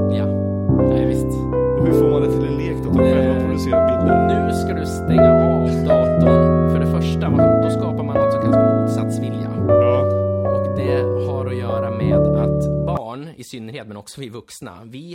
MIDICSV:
0, 0, Header, 1, 2, 480
1, 0, Start_track
1, 0, Tempo, 731707
1, 531, Time_signature, 6, 3, 24, 8
1, 3886, Tempo, 748130
1, 5806, Tempo, 777202
1, 6766, Tempo, 831025
1, 8210, End_track
2, 0, Start_track
2, 0, Title_t, "Grand piano"
2, 0, Program_c, 0, 0
2, 0, Control_c, 0, 64, 127
2, 0, Note_on_c, 0, 43, 35
2, 0, Note_on_c, 0, 59, 31
2, 0, Note_on_c, 0, 62, 29
2, 0, Note_on_c, 0, 67, 27
2, 0, Note_on_c, 0, 69, 29
2, 0, Note_on_c, 0, 73, 65
2, 0, Note_on_c, 0, 74, 53
2, 449, Note_on_c, 0, 36, 40
2, 463, Note_off_c, 0, 43, 0
2, 464, Note_on_c, 0, 60, 30
2, 469, Note_off_c, 0, 62, 0
2, 471, Note_off_c, 0, 59, 0
2, 479, Note_on_c, 0, 62, 32
2, 488, Note_off_c, 0, 67, 0
2, 497, Note_off_c, 0, 69, 0
2, 499, Note_on_c, 0, 64, 31
2, 517, Note_on_c, 0, 67, 28
2, 518, Note_on_c, 0, 72, 67
2, 519, Note_off_c, 0, 74, 0
2, 542, Control_c, 0, 64, 0
2, 544, Note_off_c, 0, 73, 0
2, 662, Control_c, 0, 64, 127
2, 1001, Note_on_c, 0, 71, 65
2, 1013, Note_off_c, 0, 72, 0
2, 1169, Note_off_c, 0, 36, 0
2, 1179, Note_on_c, 0, 36, 35
2, 1187, Note_off_c, 0, 60, 0
2, 1197, Note_on_c, 0, 60, 33
2, 1202, Note_off_c, 0, 62, 0
2, 1212, Note_on_c, 0, 62, 33
2, 1219, Note_off_c, 0, 64, 0
2, 1229, Note_off_c, 0, 67, 0
2, 1229, Note_on_c, 0, 64, 33
2, 1247, Note_on_c, 0, 67, 30
2, 1248, Note_on_c, 0, 69, 67
2, 1249, Note_off_c, 0, 71, 0
2, 1892, Note_on_c, 0, 41, 41
2, 1905, Note_off_c, 0, 36, 0
2, 1905, Note_on_c, 0, 57, 33
2, 1910, Note_off_c, 0, 60, 0
2, 1920, Note_on_c, 0, 60, 34
2, 1922, Note_off_c, 0, 62, 0
2, 1930, Note_off_c, 0, 64, 0
2, 1940, Note_off_c, 0, 67, 0
2, 1941, Note_on_c, 0, 65, 33
2, 1954, Note_on_c, 0, 67, 38
2, 1958, Note_on_c, 0, 72, 73
2, 1962, Note_off_c, 0, 69, 0
2, 1976, Control_c, 0, 64, 0
2, 2075, Control_c, 0, 64, 127
2, 2443, Note_off_c, 0, 72, 0
2, 2443, Note_on_c, 0, 76, 77
2, 2603, Note_off_c, 0, 41, 0
2, 2613, Note_on_c, 0, 41, 41
2, 2620, Note_off_c, 0, 57, 0
2, 2630, Note_on_c, 0, 57, 35
2, 2637, Note_off_c, 0, 60, 0
2, 2647, Note_on_c, 0, 60, 33
2, 2652, Note_off_c, 0, 65, 0
2, 2659, Note_off_c, 0, 67, 0
2, 2663, Note_on_c, 0, 65, 38
2, 2679, Note_on_c, 0, 67, 36
2, 2682, Note_on_c, 0, 77, 75
2, 2685, Note_off_c, 0, 76, 0
2, 3329, Note_on_c, 0, 40, 38
2, 3344, Note_off_c, 0, 41, 0
2, 3345, Note_on_c, 0, 59, 36
2, 3353, Note_off_c, 0, 57, 0
2, 3361, Note_off_c, 0, 60, 0
2, 3362, Note_on_c, 0, 64, 34
2, 3369, Note_off_c, 0, 65, 0
2, 3374, Note_on_c, 0, 66, 38
2, 3378, Note_off_c, 0, 67, 0
2, 3397, Note_on_c, 0, 68, 36
2, 3397, Note_on_c, 0, 76, 82
2, 3401, Note_off_c, 0, 77, 0
2, 3413, Control_c, 0, 64, 0
2, 3516, Control_c, 0, 64, 127
2, 3870, Note_on_c, 0, 75, 81
2, 3883, Note_off_c, 0, 76, 0
2, 4034, Note_off_c, 0, 40, 0
2, 4044, Note_on_c, 0, 40, 40
2, 4047, Note_off_c, 0, 59, 0
2, 4057, Note_on_c, 0, 59, 34
2, 4065, Note_off_c, 0, 64, 0
2, 4075, Note_on_c, 0, 64, 36
2, 4078, Note_off_c, 0, 66, 0
2, 4088, Note_on_c, 0, 66, 37
2, 4098, Note_off_c, 0, 68, 0
2, 4105, Note_on_c, 0, 73, 77
2, 4108, Note_on_c, 0, 68, 37
2, 4118, Note_off_c, 0, 75, 0
2, 4754, Note_on_c, 0, 45, 38
2, 4759, Note_off_c, 0, 59, 0
2, 4769, Note_on_c, 0, 59, 32
2, 4777, Note_off_c, 0, 40, 0
2, 4788, Note_on_c, 0, 61, 34
2, 4793, Note_off_c, 0, 64, 0
2, 4799, Note_off_c, 0, 66, 0
2, 4805, Note_on_c, 0, 64, 35
2, 4810, Note_off_c, 0, 68, 0
2, 4821, Note_on_c, 0, 69, 31
2, 4824, Note_on_c, 0, 76, 78
2, 4830, Note_off_c, 0, 73, 0
2, 4850, Control_c, 0, 64, 0
2, 4961, Control_c, 0, 64, 127
2, 5316, Note_off_c, 0, 76, 0
2, 5317, Note_on_c, 0, 73, 75
2, 5480, Note_off_c, 0, 45, 0
2, 5490, Note_on_c, 0, 45, 37
2, 5498, Note_off_c, 0, 59, 0
2, 5508, Note_on_c, 0, 59, 32
2, 5513, Note_off_c, 0, 61, 0
2, 5523, Note_on_c, 0, 61, 33
2, 5524, Note_off_c, 0, 64, 0
2, 5532, Note_off_c, 0, 69, 0
2, 5540, Note_on_c, 0, 64, 34
2, 5557, Note_on_c, 0, 69, 33
2, 5557, Note_on_c, 0, 76, 75
2, 5561, Note_off_c, 0, 73, 0
2, 6213, Note_on_c, 0, 43, 36
2, 6225, Note_off_c, 0, 45, 0
2, 6233, Note_on_c, 0, 55, 28
2, 6234, Note_off_c, 0, 59, 0
2, 6242, Note_off_c, 0, 61, 0
2, 6244, Note_on_c, 0, 62, 29
2, 6250, Note_off_c, 0, 64, 0
2, 6259, Note_off_c, 0, 69, 0
2, 6261, Note_on_c, 0, 66, 32
2, 6280, Note_off_c, 0, 76, 0
2, 6280, Note_on_c, 0, 71, 30
2, 6284, Note_on_c, 0, 74, 71
2, 6294, Control_c, 0, 64, 0
2, 6402, Control_c, 0, 64, 127
2, 6754, Note_on_c, 0, 73, 60
2, 6766, Note_off_c, 0, 74, 0
2, 6928, Note_off_c, 0, 43, 0
2, 6937, Note_on_c, 0, 43, 31
2, 6943, Note_off_c, 0, 55, 0
2, 6952, Note_on_c, 0, 55, 27
2, 6957, Note_off_c, 0, 62, 0
2, 6966, Note_on_c, 0, 62, 27
2, 6969, Note_off_c, 0, 66, 0
2, 6978, Note_off_c, 0, 71, 0
2, 6980, Note_on_c, 0, 66, 29
2, 6994, Note_off_c, 0, 73, 0
2, 6998, Note_on_c, 0, 71, 56
2, 7472, Note_off_c, 0, 71, 0
2, 7473, Note_on_c, 0, 73, 53
2, 7654, Note_on_c, 0, 38, 31
2, 7661, Note_off_c, 0, 43, 0
2, 7665, Note_on_c, 0, 54, 23
2, 7668, Note_off_c, 0, 55, 0
2, 7675, Note_off_c, 0, 62, 0
2, 7683, Note_off_c, 0, 66, 0
2, 7684, Note_on_c, 0, 62, 26
2, 7699, Note_on_c, 0, 64, 24
2, 7712, Note_on_c, 0, 69, 24
2, 7714, Note_off_c, 0, 73, 0
2, 7714, Note_on_c, 0, 74, 50
2, 7724, Control_c, 0, 64, 0
2, 7847, Control_c, 0, 64, 127
2, 8202, Note_off_c, 0, 74, 0
2, 8210, Note_off_c, 0, 38, 0
2, 8210, Note_off_c, 0, 54, 0
2, 8210, Note_off_c, 0, 62, 0
2, 8210, Note_off_c, 0, 64, 0
2, 8210, Note_off_c, 0, 69, 0
2, 8210, End_track
0, 0, End_of_file